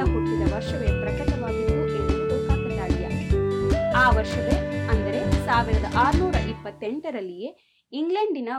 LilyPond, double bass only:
\new Staff \with { instrumentName = "Double bass" } { \clef bass \time 4/4 \key d \major \tempo 4 = 148 d,8 r16 d,8. e,8 a,,8 b,,8 a,,8 d,8 | d,8 r16 d,8. e,8 a,,8 b,,8 c,8 fis,,8 | g,,8 r16 g,,8. b,,8 d,8 e,8 d,8 g,8 | g,,8 r16 g,,8. b,,8 d,8 e,8 fis,8 d,8 |
r1 | }